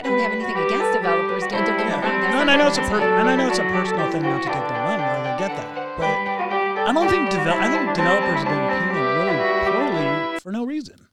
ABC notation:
X:1
M:3/4
L:1/16
Q:1/4=122
K:G
V:1 name="Violin"
B2 B2 B2 B2 B2 B2 | c2 c2 c2 c2 c2 c2 | d2 d2 d2 d2 g2 g2 | g2 g2 g2 g2 f2 f2 |
g2 g2 g2 g2 g2 g2 | a2 a2 a2 a2 a2 a2 | [K:Edor] e8 e4 |]
V:2 name="Violin"
B2 B2 B2 B2 B2 B2 | A2 A2 A2 A2 A2 A2 | A2 A2 A2 A2 c2 c2 | B2 B2 d3 A B2 c2 |
d2 d2 d2 d2 d2 d2 | c2 c2 c2 c2 c2 c2 | [K:Edor] B8 B4 |]
V:3 name="Cello"
B3 F G2 A2 G3 F | E3 D C3 E D2 C2 | A3 E F2 G A G2 F2 | D8 z4 |
B3 F G2 A2 G3 F | E3 D C3 E D2 C2 | [K:Edor] G3 E F2 G D E3 E |]
V:4 name="Viola" clef=bass
G,4 G,4 G,4 | G,4 G,4 G,4 | F,4 F,4 E,4 | D,4 D,4 D,4 |
G,4 G,4 G,4 | G,4 G,4 G,4 | [K:Edor] G,12 |]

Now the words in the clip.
I don't have anything against developers. Don't get me wrong. That's no, and I know it's a per- saying. and I know it's a personal thing not to take their money. Like I get that, but I don't think develop. I think developers have been painted really poorly for no reason.